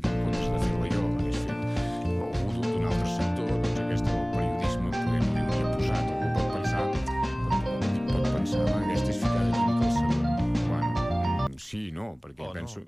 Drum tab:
CC |----------------|----------------|----------------|----------------|
SD |o-o-o-o--o--o---|ooo-o-o--o--o---|o-o-o-o-oo--o---|o-o-o-o--o--o-o-|
BD |o---o---o---o---|o---o---o---o---|o---o---o---o---|o---o---o---o---|

CC |x---------------|
SD |o-o-o-o-oo--o---|
BD |o---o---o---o---|